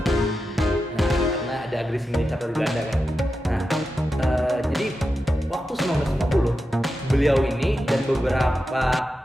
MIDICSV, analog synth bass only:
0, 0, Header, 1, 2, 480
1, 0, Start_track
1, 0, Tempo, 521739
1, 55, Time_signature, 4, 2, 24, 8
1, 8277, End_track
2, 0, Start_track
2, 0, Title_t, "Analog synth bass"
2, 0, Program_c, 0, 38
2, 55, Note_on_c, 0, 29, 107
2, 223, Note_off_c, 0, 29, 0
2, 534, Note_on_c, 0, 29, 104
2, 703, Note_off_c, 0, 29, 0
2, 908, Note_on_c, 0, 29, 103
2, 998, Note_off_c, 0, 29, 0
2, 1014, Note_on_c, 0, 29, 98
2, 1182, Note_off_c, 0, 29, 0
2, 1973, Note_on_c, 0, 39, 98
2, 2171, Note_off_c, 0, 39, 0
2, 2351, Note_on_c, 0, 51, 90
2, 2437, Note_off_c, 0, 51, 0
2, 2693, Note_on_c, 0, 39, 92
2, 3002, Note_off_c, 0, 39, 0
2, 3176, Note_on_c, 0, 42, 86
2, 3373, Note_off_c, 0, 42, 0
2, 3415, Note_on_c, 0, 51, 91
2, 3525, Note_off_c, 0, 51, 0
2, 3655, Note_on_c, 0, 39, 91
2, 3766, Note_off_c, 0, 39, 0
2, 3788, Note_on_c, 0, 37, 80
2, 3876, Note_off_c, 0, 37, 0
2, 3893, Note_on_c, 0, 39, 100
2, 4092, Note_off_c, 0, 39, 0
2, 4269, Note_on_c, 0, 39, 94
2, 4356, Note_off_c, 0, 39, 0
2, 4613, Note_on_c, 0, 37, 89
2, 4811, Note_off_c, 0, 37, 0
2, 4856, Note_on_c, 0, 39, 87
2, 5053, Note_off_c, 0, 39, 0
2, 5469, Note_on_c, 0, 37, 90
2, 5556, Note_off_c, 0, 37, 0
2, 5574, Note_on_c, 0, 30, 89
2, 5685, Note_off_c, 0, 30, 0
2, 5711, Note_on_c, 0, 32, 81
2, 5797, Note_off_c, 0, 32, 0
2, 5814, Note_on_c, 0, 34, 103
2, 6012, Note_off_c, 0, 34, 0
2, 6189, Note_on_c, 0, 46, 94
2, 6276, Note_off_c, 0, 46, 0
2, 6534, Note_on_c, 0, 34, 96
2, 6843, Note_off_c, 0, 34, 0
2, 7016, Note_on_c, 0, 37, 87
2, 7213, Note_off_c, 0, 37, 0
2, 7255, Note_on_c, 0, 46, 104
2, 7366, Note_off_c, 0, 46, 0
2, 7497, Note_on_c, 0, 34, 88
2, 7607, Note_off_c, 0, 34, 0
2, 7631, Note_on_c, 0, 30, 82
2, 7717, Note_off_c, 0, 30, 0
2, 7736, Note_on_c, 0, 29, 99
2, 7933, Note_off_c, 0, 29, 0
2, 8111, Note_on_c, 0, 29, 100
2, 8197, Note_off_c, 0, 29, 0
2, 8277, End_track
0, 0, End_of_file